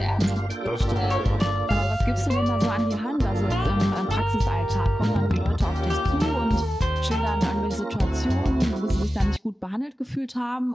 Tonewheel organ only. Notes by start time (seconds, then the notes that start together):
0.20 A#3 D4 F4 G4 F5
0.49 A#3 D4 F4 A4 G5
0.80 A#3 D4 F4 A4
2.59 A#3 D4 F4 A4
2.90 A#3 D4 F4 A4
3.20 A#3 D4 F4 A4
4.99 A#3 D4 F4 A#4
5.29 A#3 D4 F4 A4
5.60 A#3 C#4 F4 G4
7.40 A#3 C#4 F4 G4
7.69 A#3 C#4 F4 A#4
8.00 A3 C4 E4 F#4